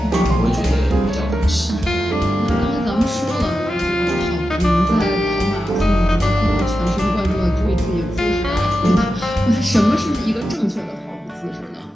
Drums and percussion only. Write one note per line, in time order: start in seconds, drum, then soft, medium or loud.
0.12 snare medium
0.12 ride medium
0.25 ride medium
0.64 snare soft
0.64 hi-hat pedal medium
0.64 ride medium
0.91 kick medium
0.91 ride medium
1.04 high tom medium
1.30 high tom medium
1.42 hi-hat pedal medium
1.42 high tom medium
1.70 high tom loud
1.83 kick medium
1.83 crash medium
2.22 hi-hat pedal soft
2.22 ride medium
2.48 kick medium
2.48 ride medium
3.01 hi-hat pedal medium
3.01 ride medium
3.15 snare soft
3.27 snare soft
3.27 ride soft
3.40 ride medium
3.79 hi-hat pedal soft
3.79 ride medium
4.07 snare soft
4.07 ride soft
4.20 ride medium
4.60 hi-hat pedal medium
4.60 ride medium
4.87 ride soft
5.00 ride medium
5.40 hi-hat pedal soft
5.40 ride medium
5.67 ride soft
5.80 ride medium
6.20 snare soft
6.20 hi-hat pedal medium
6.20 ride medium
6.46 kick medium
6.59 ride medium
6.85 snare soft
6.98 snare soft
6.98 hi-hat pedal medium
6.98 ride medium
7.25 kick medium
7.25 ride medium
7.78 hi-hat pedal medium
7.78 ride medium
8.17 ride medium
8.57 hi-hat pedal medium
8.57 ride medium
8.70 snare soft
8.84 snare soft
8.97 ride medium
9.37 hi-hat pedal soft
9.37 ride medium
9.62 ride soft
9.75 ride medium
10.14 hi-hat pedal soft
10.14 ride medium
10.41 ride soft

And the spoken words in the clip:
那我也觉得比较可惜。那刚才咱们说了，就是这个跑，你们在跑马拉松的时候都非常全神贯注的注意自己的姿势啊什么的。什么是一个正确的跑步姿势呢？